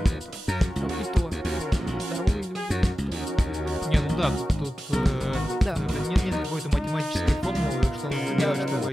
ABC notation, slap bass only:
X:1
M:4/4
L:1/16
Q:"Swing 16ths" 1/4=108
K:Ebm
V:1 name="Slap bass" clef=bass
E,, z2 G,,2 D,, E,, z2 E,, E,, z B,,, B,,, z2 | E,, z2 G,,2 D,, E,, z E,,3 z G,, B,,, D,, z | A,,, z2 C,,2 G,,, A,,, z2 A,,, A,,, z A,, E,, z2 | D,, z2 F,,2 C,, D,, z3 D,4- D, A,, |]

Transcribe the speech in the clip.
нету. О, И то э, здоровые люди тоже заболевают раком. Не, ну да, тут, тут э, этот, Да. это нет, нет какой-то математической формулы, что нужно Да, делать, да, да. чтобы